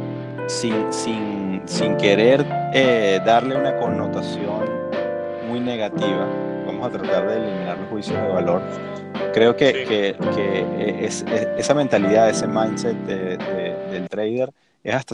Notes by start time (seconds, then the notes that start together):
Already playing: E1 G3 A3 C4 D4 E4 G4 C5 D5 E5
0.38 B4
0.70 C4 E4 A4, brush sweep, snare, hi-hat pedal
1.70 F3 A3
1.75 D2 C4, brush sweep, snare
1.80 F4 A4 D5
2.51 F5
2.82 D2 E5, brush sweep, snare, hi-hat pedal
3.55 F4 B4 D5
3.85 G1 B2 F3 A3 D4, brush sweep
4.61 C5
4.92 F4 B4 D5, brush sweep, snare, hi-hat pedal
5.92 E3 G3
5.96 C2, brush sweep
6.01 D4 E4 G4 C5
7.03 brush sweep, snare, hi-hat pedal
7.08 G4 B4 D5
7.38 D2
7.73 C#2
8.06 G1 G3 A3 C4, brush sweep, snare
8.14 G4 B4 E5
9.14 brush sweep, snare, hi-hat pedal
9.19 G4 B4 D5
9.86 snare
10.19 G1 F3 G3 A#3 D4, brush sweep, snare
10.26 F4 C5
11.27 brush sweep, snare, hi-hat pedal
11.31 D5
11.62 D2
11.95 A#1, snare
12.02 G4 A#4 E5
12.31 C2 E3 G3 A#3, brush sweep
12.36 D4
13.40 brush sweep, snare, hi-hat pedal
13.45 G4 A#4 D5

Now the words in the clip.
sin, sin, sin querer eh, darle una connotación muy negativa, vamos a tratar de eliminar los juicios de valor. Creo que, que, que eh, es, esa mentalidad, ese mindset de, del trader es hasta